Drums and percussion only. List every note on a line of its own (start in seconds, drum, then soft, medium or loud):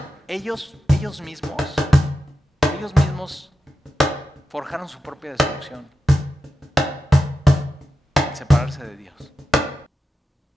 0.04 cajon slap soft
0.39 cajon slap soft
0.54 cajon slap soft
0.74 cajon slap soft
0.89 cajon bass medium
1.08 cajon slap soft
1.24 cajon slap soft
1.43 cajon slap soft
1.59 cajon slap medium
1.78 cajon slap medium
1.93 cajon bass loud
2.27 cajon slap soft
2.63 cajon slap loud
2.97 cajon bass medium
3.31 cajon slap soft
3.67 cajon slap soft
3.86 cajon slap soft
4.00 cajon slap loud
4.36 cajon slap soft
4.71 cajon slap soft
5.05 cajon slap soft
5.40 cajon slap loud
5.74 cajon slap soft
6.09 cajon bass medium
6.44 cajon slap soft
6.62 cajon slap soft
6.77 cajon slap loud
7.12 cajon bass medium
7.47 cajon bass loud
7.81 cajon slap soft
8.16 cajon slap loud
8.50 cajon bass medium
8.84 cajon slap soft
9.20 cajon slap soft
9.39 cajon slap soft
9.54 cajon slap loud